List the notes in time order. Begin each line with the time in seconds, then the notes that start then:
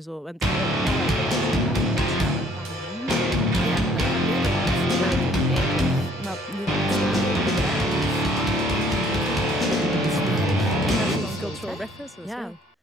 0.42 D1 D2 A2 D3, kick, crash
0.86 F1 F2 C3 F3, kick, crash
1.08 D1 D2 A2 D3, kick
1.30 snare, crash
1.53 D1 D2 A2, kick
1.75 D1 D2 A2, kick, crash
1.97 F1 F2 C3 F3, kick
2.19 D1 D2 A2, kick, crash
2.65 crash
3.09 D#1 D#2 A#2 D#3, snare, crash
3.32 D1 D2 A2, kick
3.55 F1 F2 C3 F3, kick, crash
3.77 D1 D2 A2, kick
3.99 F1 F2 C3 F3, kick, crash
4.44 G1 G2 D3 G3, kick, crash
4.66 F1 F2 C3 F3, kick
4.89 snare, crash
5.11 F1 F2 C3, kick
5.34 F1 F2 C3, kick, crash
5.56 G1 G2 D3 G3, kick
5.79 F1 F2 C3, kick, crash
6.24 crash
6.67 G1 G2 D3 G3, high tom
6.91 snare
7.01 mid tom
7.13 snare
7.35 F1 F2 C3 F3, floor tom
7.47 snare
7.57 D1 D2 A2 D3, kick, crash
7.80 kick, crash
7.91 crash
8.02 kick, crash
8.14 crash
8.25 kick, crash
8.36 crash
8.47 kick, crash
8.59 crash
8.69 kick, crash
8.81 crash
8.92 kick, crash
9.04 crash
9.14 kick, crash
9.26 crash
9.37 kick, crash
9.49 crash
9.61 snare
9.72 snare
9.82 high tom
9.93 high tom
10.04 high tom
10.16 mid tom
10.27 mid tom
10.38 mid tom
10.49 mid tom
10.60 mid tom
10.71 floor tom
10.82 floor tom
10.87 D1 D2 A2 D3, kick, snare, crash